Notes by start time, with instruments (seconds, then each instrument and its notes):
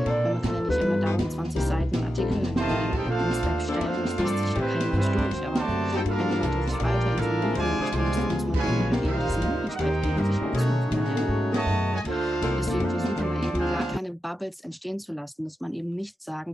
Already playing: clarinet C#5
0.06 upright bass A#2, saxophone section D3 A#3 C4 A4, hollow-body jazz guitar A#3 D4 A4 C5, clarinet D5, ride
0.34 clarinet F4
0.43 upright bass A2, hollow-body jazz guitar A#3 D4 A4 C5, snare, hi-hat pedal, ride
0.47 clarinet A4
0.56 upright bass F2
0.68 upright bass D2, grand piano G3 B3 D#4 F4 A4, clarinet B4
0.80 upright bass G2, hollow-body jazz guitar G3 D#4 F4 B4, ride
1.04 saxophone section F3 B3 D#4 G4
1.18 upright bass D#2, hollow-body jazz guitar G3 D#4 F4 B4, snare, hi-hat pedal, ride
1.43 snare
1.55 upright bass C2, hollow-body jazz guitar C3 A#3 D#4 G4, saxophone section D#3 A#3 C4 G4, grand piano G3 C4 D4 D#4 A#4, ride
1.80 kick
1.93 upright bass A#1, hollow-body jazz guitar C3 A#3 D#4 G4, snare, hi-hat pedal, ride
2.18 grand piano G3 C4 D#4 F4 A4, ride
2.30 upright bass F1, hollow-body jazz guitar F3 C4 D#4 A4, snare
2.43 snare
2.56 trombone section C3 D#3 A3, trumpet section F4 C5 D#5 A5, snare
2.68 upright bass A1, saxophone section D#3 A3 C4 F4, hollow-body jazz guitar F3 C4 D#4 A4, snare, hi-hat pedal
2.93 trumpet section D#4 A4 C5 G5, trombone section G4, kick, crash
3.05 upright bass A#1, trombone section A3 D4 F4, hollow-body jazz guitar A#3 D4 A4 C5, trumpet section D4 A4 C5 F5
3.18 snare
3.30 snare
3.43 upright bass D#2, hollow-body jazz guitar A#3 D4 A4 C5, hi-hat pedal, ride
3.68 saxophone section D3 A#3 C4 A4, trombone section F3 A3 D4, grand piano A#3 C4 D4 F4 A4, trumpet section C4 F4 A4 D5
3.80 upright bass F2, trombone section A3 D4 F4, hollow-body jazz guitar A#3 D4 A4 C5, ride
3.84 trumpet section D4 A4 C5 F5
3.93 snare
4.05 snare
4.17 upright bass G2, saxophone section D3 A#3 C4 F4, trombone section F3 A3 D4, hollow-body jazz guitar A#3 D4 A4 C5, trumpet section C4 F4 D5, hi-hat pedal, ride
4.21 trumpet section A4
4.43 ride
4.55 upright bass A2, saxophone section C3 A3 C4 G4, trombone section E3 G3 C4, trumpet section G3 E4 C5, hollow-body jazz guitar A3 C4 G4 B4, ride
4.59 trumpet section B4
4.80 snare, ride
4.93 upright bass G2, trombone section E3 G3 C4, trumpet section G3 E4 B4 C5, hollow-body jazz guitar A3 C4 G4 B4, hi-hat pedal
5.17 saxophone section D3 A#3 C4 D4, kick, ride
5.31 upright bass D2, hollow-body jazz guitar D3 A#3 C4 F#4, ride
5.55 trombone section C3 F#3 A3, trumpet section F#4 C5 D5 A5, snare, ride
5.68 upright bass F#2, hollow-body jazz guitar D3 A#3 C4 F#4, hi-hat pedal
5.92 grand piano G3 A#3 D4 F4 F#4, trumpet section D#4 A4 C5 G5, trombone section G4, snare, ride
6.04 upright bass G2, saxophone section G3 A#3 D4, hollow-body jazz guitar G3 A#3 F4 A4, trombone section A#3 D4 F4, trumpet section D4 A4 A#4 F5, ride
6.18 snare
6.30 snare
6.42 upright bass C2, hollow-body jazz guitar G3 A#3 F4 A4, hi-hat pedal, ride
6.67 trombone section F3 A#3 D4, trumpet section A#3 F4 A4 D5, snare, ride
6.80 upright bass A#1, hollow-body jazz guitar G3 A#3 F4 A4, trombone section A#3 D4 G4, trumpet section F4 A#4 D5 G5, ride
7.17 upright bass A1, hollow-body jazz guitar G3 A#3 F4 A4, trombone section A#3 D4 F4, trumpet section D4 A4 A#4 F5, hi-hat pedal, ride
7.41 grand piano F3 C4 D4 G#4 E5, ride
7.55 upright bass D2, trombone section C3 F3 G#3, hollow-body jazz guitar D3 C4 F4 G#4, trumpet section F4 C5 D5 G#5, ride
7.79 saxophone section F3 C4 D4 G#4, muted upright bass stroke
7.92 upright bass C2, trombone section C3 F3 G#3, hollow-body jazz guitar D3 C4 F4 G#4, trumpet section F4 C5 D5 G#5, hi-hat pedal, ride
8.05 snare
8.16 grand piano G#3 B3 C#4 F4 G4, snare, ride
8.29 upright bass C#2, hollow-body jazz guitar C#3 G3 B3 F4, snare, ride
8.54 trombone section B2 F3 G#3, trumpet section F4 B4 C#5 G#5, kick, crash
8.66 upright bass A#1, hollow-body jazz guitar C#3 G3 B3 F4, hi-hat pedal
8.79 mid tom
8.91 saxophone section D#3 A#3 C4 G4, grand piano A#3 C4 D4 D#4 A#4, snare
9.04 upright bass C2, hollow-body jazz guitar C3 A#3 D#4 G4, trombone section G3 A#3 F4, trumpet section D#4 A#4 C5 F5, kick, crash
9.17 upright bass A#1
9.29 upright bass G1, kick
9.41 upright bass D2, hollow-body jazz guitar C3 A#3 D#4 G4, hi-hat pedal, ride
9.66 trombone section G3 A#3 D#4, trumpet section C4 G4 A#4 D#5, muted upright bass stroke, ride
9.74 trumpet section F#5
9.79 upright bass D#2, hollow-body jazz guitar C3 A#3 D#4 G4, saxophone section D#3 A#3 C4 G4, trombone section A#3 D#4 G4, trumpet section D#4 A#4 C5 G5, ride
10.03 kick, ride
10.16 upright bass G2, hollow-body jazz guitar C3 A#3 D#4 G4, trombone section G3 A#3 D#4, trumpet section C4 G4 A#4 D#5, hi-hat pedal
10.41 grand piano A3 C#4 D#4 F#4 G#4, muted upright bass stroke
10.53 upright bass B2, hollow-body jazz guitar B2 A3 D#4 G#4, saxophone section D#3 A3 C#4 G#4, trombone section F#3 A3 C#4, trumpet section A3 D#4 F#4 C#5, ride
10.91 upright bass A2, hollow-body jazz guitar B2 A3 D#4 G#4, trombone section F#3 A3 C#4, trumpet section A3 D#4 F#4 C#5, hi-hat pedal, ride
11.05 snare
11.15 grand piano C#4 D#4 F#4 G#4 A4, snare, ride
11.28 upright bass G#2, hollow-body jazz guitar B2 A3 D#4 G#4
11.52 saxophone section D#3 A3 C#4 G#4, trombone section D#3 F#3 A3, trumpet section F#4 C#5 D#5 A5, snare, ride
11.66 upright bass F#2, hollow-body jazz guitar B2 A3 D#4 G#4, hi-hat pedal
11.92 trombone section A2 D#3 G#3, trumpet section F#4 C#5 D#5 G#5
12.04 upright bass D2, trombone section A3 D4 F4, hollow-body jazz guitar A#3 D4 A4 C5, trumpet section D4 A4 C5 F5, ride
12.41 upright bass C2, saxophone section D3 A#3 C4 A4, hollow-body jazz guitar A#3 D4 A4 C5, snare, hi-hat pedal, ride
12.66 trombone section F3 A3 D4, grand piano A#3 C4 D4 F4 A4, trumpet section C4 F4 A4 D5, kick, ride
12.79 upright bass F2, trombone section A3 D4 F4, hollow-body jazz guitar A#3 D4 A4 C5, trumpet section D4 A4 C5 F5, ride
13.04 snare
13.16 upright bass D#2, trombone section F3 A3 D4, hollow-body jazz guitar A#3 D4 A4 C5, trumpet section A4, hi-hat pedal, ride
13.20 trumpet section C4 F4 D5
13.42 snare, ride
13.54 upright bass D2, hollow-body jazz guitar D3 C4 F4 G#4, trombone section G#3 C4 F4, trumpet section D4 G#4 C5 F5, ride
13.80 snare
13.92 upright bass C2, hollow-body jazz guitar D3 C4 F4 G#4, trombone section G#3 C4 F4, trumpet section D4 G#4 C5 F5, hi-hat pedal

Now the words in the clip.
weil man kann ja nicht immer dauernd 20 Seiten Artikel irgendwie ins Web stellen. Das liest sich ja kein Mensch durch. Aber wenn die Leute sich weiter informieren möchten, müsste, muss man ihnen halt eben diese Möglichkeit geben, sich auch zu informieren. Deswegen versuchen wir eben gar keine Bubbles entstehen zu lassen, dass man eben nicht sagen